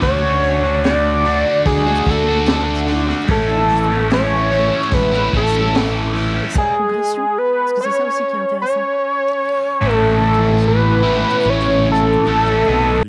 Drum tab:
CC |----------------|----------------|x---------------|----------------|
HH |o-o-o-o-o-o-o-o-|o-o-o-o-o-o-o-o-|----------------|----------------|
SD |----o-------o--o|----o-------o---|----------------|----------------|
BD |o-------o-o-----|o-------o-o-----|o---------------|----------------|